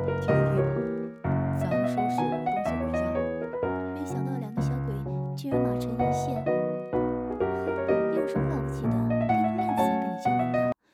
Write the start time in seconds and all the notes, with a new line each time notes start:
Already playing: F#1 F#2 B4
0.08 A#4
0.28 C#1 C#2 G4 A#4 D#5
0.57 G4 A#4 C#5
0.76 E3 A#3 G4
1.24 F#1 F#2
1.61 E5
1.71 B2 D#5
1.84 E5
1.97 F#5
2.18 D#3 B3 F#4 G#5
2.32 E5
2.46 F#5
2.56 D#5
2.65 E2 E5
2.80 C#5
2.94 D#5
3.15 E3 B3 G#4 C#5
3.42 A#4
3.53 B4
3.62 F#2 C#4 F#4 A#4
4.10 C#3 F#3 C#4
4.57 C#2
5.05 C#3 F#3 C#4
5.51 B1 B2 F#4 B4 D#5
5.99 F#1 F#2 B4 D#5 F#5
6.36 E5
6.46 D#3 F#3 B3 F#4 B4 D#5
6.93 B1 B2 D#4 F#4 B4
7.30 G#4
7.40 F#2 F#4 G4 A#4
7.68 A#4
7.78 C#5
7.88 E3 G3 A#3 G4 A#4 D#5
8.16 G4 A#4 C#5
8.35 C#2
8.83 A#1 A#2
9.10 D#5
9.21 E5
9.29 A2 F#5
9.44 E5
9.58 F#5
9.69 G#5
9.78 F#3 A3 C#4 C#5 F#5 A5
10.25 B2 F#5
10.39 E5
10.54 D#5